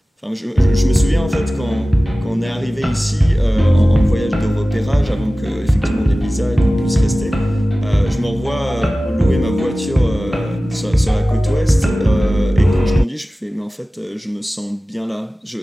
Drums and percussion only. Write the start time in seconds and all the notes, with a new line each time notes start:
0.58 kick, closed hi-hat
0.96 kick, closed hi-hat
1.33 cross-stick, closed hi-hat
1.71 closed hi-hat
1.93 kick
2.06 closed hi-hat
2.45 closed hi-hat
2.82 cross-stick, closed hi-hat
3.21 kick, closed hi-hat
3.58 closed hi-hat
3.96 kick, closed hi-hat
4.33 cross-stick, closed hi-hat
4.71 closed hi-hat
4.93 kick
5.07 closed hi-hat
5.45 closed hi-hat
5.69 kick
5.82 cross-stick, closed hi-hat
6.06 kick
6.21 closed hi-hat
6.58 kick, closed hi-hat
6.96 kick, closed hi-hat
7.32 cross-stick, closed hi-hat
7.71 closed hi-hat
7.93 kick
8.06 closed hi-hat
8.45 closed hi-hat
8.82 cross-stick, closed hi-hat
9.21 kick, closed hi-hat
9.58 closed hi-hat
9.96 kick, closed hi-hat
10.33 cross-stick, closed hi-hat
10.71 closed hi-hat
10.93 kick
11.07 closed hi-hat
11.46 closed hi-hat
11.69 kick
11.82 cross-stick, closed hi-hat
12.06 kick
12.21 closed hi-hat
12.58 kick, crash
12.96 kick, closed hi-hat